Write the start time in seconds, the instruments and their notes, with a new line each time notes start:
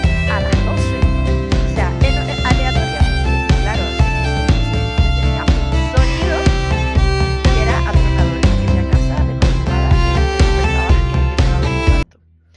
Already playing: steel-string acoustic guitar G3
0.03 picked electric bass E2, twelve-string acoustic guitar C3 E3 G3 C4 E4 C5, steel-string acoustic guitar C3 G4, fiddle E5, kick, floor tom
0.27 twelve-string acoustic guitar G3 C4 E4 C5, fiddle D5
0.41 floor tom
0.53 picked electric bass G2, steel-string acoustic guitar E3 E4, fiddle C5, kick, snare
0.76 steel-string acoustic guitar G3, twelve-string acoustic guitar G3 C4 E4 C5, floor tom
1.02 picked electric bass C2, steel-string acoustic guitar G2 E4, kick, floor tom
1.25 twelve-string acoustic guitar G3 C4 E4 C5, steel-string acoustic guitar G4, floor tom
1.50 picked electric bass C2, steel-string acoustic guitar E3, twelve-string acoustic guitar G3 C4 E4 C5, kick, snare
1.76 picked electric bass C2, steel-string acoustic guitar C3 F3 G3 A4, twelve-string acoustic guitar G3 C4 F4 A4, floor tom
2.00 twelve-string acoustic guitar C3 F3 G3 C4 F4 A4, fiddle F5, kick, floor tom
2.25 twelve-string acoustic guitar G3 C4 F4 A4, fiddle F5
2.38 floor tom
2.50 picked electric bass C2, kick, snare
2.74 twelve-string acoustic guitar G3 C4 F4 A4, fiddle G5, floor tom
3.00 picked electric bass C2, fiddle G5, kick, floor tom
3.24 twelve-string acoustic guitar G3 C4 F4 A4, fiddle A5, floor tom
3.49 picked electric bass C2, twelve-string acoustic guitar G3 C4 F4 A4, fiddle G5, kick, snare
3.74 twelve-string acoustic guitar G3 C4 F4 A4, fiddle F5, floor tom
3.98 picked electric bass C2, twelve-string acoustic guitar C3 F3 A3 D4 E4 A4, fiddle A5, kick, floor tom
4.23 twelve-string acoustic guitar A3 D4 E4 A4, fiddle G5
4.37 floor tom
4.49 picked electric bass A1, fiddle F5, kick, snare
4.73 twelve-string acoustic guitar A3 D4 A4, floor tom
4.98 picked electric bass C2, kick, floor tom
5.22 twelve-string acoustic guitar A3 D4 E4 A4, floor tom
5.46 picked electric bass C2, twelve-string acoustic guitar A3 D4 E4 A4, kick, snare
5.72 twelve-string acoustic guitar A3 D4 E4 A4, fiddle E4, floor tom
5.96 picked electric bass C2, twelve-string acoustic guitar C3 E3 G3 C4 E4 C5, fiddle E4, kick, floor tom, crash
6.21 twelve-string acoustic guitar G3 C4 E4 C5, fiddle G4, floor tom
6.45 picked electric bass C2, twelve-string acoustic guitar C3 E3 G3 C4 E4 C5, kick, snare, floor tom
6.70 twelve-string acoustic guitar G3 C4 E4 C5, fiddle A4, floor tom
6.95 picked electric bass C2, twelve-string acoustic guitar G3 C4 E4 C5, fiddle G4, kick, floor tom
7.20 floor tom
7.44 picked electric bass C2, twelve-string acoustic guitar C3 E3 G3 C4 E4 C5, fiddle G4, kick, snare, floor tom
7.69 twelve-string acoustic guitar G3 C4 E4 C5, fiddle F4, floor tom
7.93 picked electric bass C2, twelve-string acoustic guitar C3 E3 G3 C4 E4 C5, fiddle E4, kick, floor tom
8.18 twelve-string acoustic guitar G3 C4 E4 C5, floor tom
8.43 picked electric bass G2, twelve-string acoustic guitar C3 E3 G3 C4 E4 C5, kick, snare, floor tom
8.67 twelve-string acoustic guitar G3 C4 E4 C5, floor tom
8.92 picked electric bass C3, twelve-string acoustic guitar G3 C4 E4 C5, kick, floor tom
9.17 picked electric bass C2, floor tom
9.42 picked electric bass C2, twelve-string acoustic guitar C3 E3 G3 C4 E4 C5, kick, snare, floor tom
9.66 picked electric bass C2, twelve-string acoustic guitar G3 C4 G4 A4, fiddle F4, floor tom
9.91 twelve-string acoustic guitar C3 F3 G3 C4 G4 A4, fiddle F4, kick, floor tom
10.15 twelve-string acoustic guitar G3 C4 G4 A4, fiddle G4, floor tom
10.39 picked electric bass C2, twelve-string acoustic guitar C3 F3 G3 C4 G4 A4, kick, snare, floor tom
10.63 twelve-string acoustic guitar G3 C4 G4 A4, fiddle A4, floor tom
10.88 picked electric bass C2, twelve-string acoustic guitar G3 C4 G4 A4, fiddle F4, kick, floor tom
11.14 floor tom
11.37 picked electric bass C2, twelve-string acoustic guitar C3 F3 G3 C4 G4 A4, kick, snare, floor tom
11.62 twelve-string acoustic guitar G3 C4 G4 A4, fiddle E4, floor tom
11.87 picked electric bass C2, twelve-string acoustic guitar C3 F3 A3 D4 E4 A4, kick, floor tom